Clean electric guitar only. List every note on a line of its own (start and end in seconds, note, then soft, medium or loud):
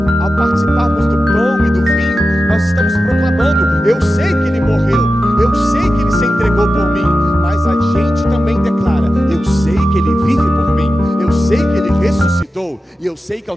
0.00 1.29 G3 medium
0.00 0.37 A#3 medium
0.00 0.67 D#4 medium
0.37 0.97 A#3 medium
0.68 1.88 D4 medium
0.98 1.58 A#3 medium
1.29 2.18 G3 medium
1.59 2.56 A#3 medium
1.89 2.56 D4 medium
2.19 2.56 G3 medium
2.50 4.92 F2 medium
2.80 3.41 G#3 medium
3.11 4.31 C4 medium
3.42 4.01 G#3 medium
3.72 4.60 D#3 medium
4.02 5.22 G#3 medium
4.32 4.98 C4 medium
4.62 4.98 D#3 medium
4.93 7.35 A#2 medium
5.23 5.82 G#3 medium
5.53 6.75 D4 medium
5.83 6.43 G#3 soft
6.14 7.04 F3 medium
6.45 7.41 G#3 medium
6.75 7.95 D4 medium
7.05 7.41 F3 medium
7.65 8.24 A#3 medium
7.95 9.16 D4 medium
8.24 8.85 A#3 medium
8.56 9.46 G3 medium
8.86 10.06 A#3 medium
9.16 9.31 C4 medium
9.31 9.83 D4 medium
9.47 10.99 G3 medium
10.07 10.67 A#3 medium
10.38 11.58 D4 medium
10.68 11.27 A#3 medium
10.99 11.89 G3 medium
11.29 12.25 A#3 medium
11.59 12.25 D4 medium
11.90 12.26 G3 medium
12.20 12.43 F2 medium